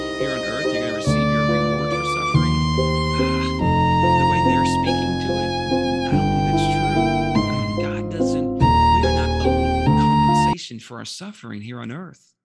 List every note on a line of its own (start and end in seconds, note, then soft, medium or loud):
0.00 1.09 C2 medium
0.00 0.64 D#4 medium
0.00 0.20 G4 medium
0.00 0.20 C5 medium
0.00 1.06 D#5 medium
0.20 0.60 G4 soft
0.20 0.60 C5 medium
0.64 1.03 D#4 medium
0.64 1.03 G4 medium
0.64 1.03 C5 medium
1.06 1.48 D2 medium
1.06 1.93 D5 loud
1.48 1.87 F4 medium
1.48 1.87 B4 medium
1.91 2.30 F4 medium
1.91 2.30 B4 medium
1.91 2.36 D6 medium
2.34 2.75 D#2 medium
2.34 3.60 C6 medium
2.78 3.15 G4 soft
2.78 3.15 C5 medium
3.18 3.56 C4 soft
3.18 3.56 G4 medium
3.18 3.56 C5 medium
3.60 4.00 F1 medium
3.60 4.01 F2 medium
3.60 4.84 A#5 loud
4.03 4.40 F4 medium
4.03 4.41 C5 medium
4.45 4.82 C4 medium
4.45 4.83 F4 soft
4.45 4.83 C5 medium
4.86 5.24 C4 medium
4.86 5.24 F4 medium
4.86 5.25 C5 medium
4.86 6.09 G#5 medium
5.29 5.66 F4 soft
5.29 5.67 C5 medium
5.71 6.08 C4 soft
5.71 6.08 F4 soft
5.71 6.08 C5 medium
6.12 6.51 G1 medium
6.12 6.52 G2 medium
6.12 7.37 G5 loud
6.53 6.90 E4 medium
6.53 6.90 E5 medium
6.95 7.32 A#3 medium
6.95 7.32 E4 medium
6.95 7.32 E5 medium
7.35 7.75 G#2 medium
7.35 7.76 C6 medium
7.77 8.14 F4 soft
7.77 8.14 C5 medium
8.20 8.57 C4 medium
8.20 8.57 F4 medium
8.20 8.57 C5 medium
8.60 9.01 D#1 medium
8.60 9.01 D#2 medium
8.60 9.04 A#5 loud
9.03 9.40 G4 medium
9.03 9.40 C5 medium
9.03 9.46 G#5 medium
9.44 9.82 C4 medium
9.44 9.82 G4 medium
9.44 9.82 C5 medium
9.44 9.87 G5 medium
9.86 10.27 D2 medium
9.86 10.53 A#5 loud
10.28 10.53 F4 soft
10.28 10.53 F5 medium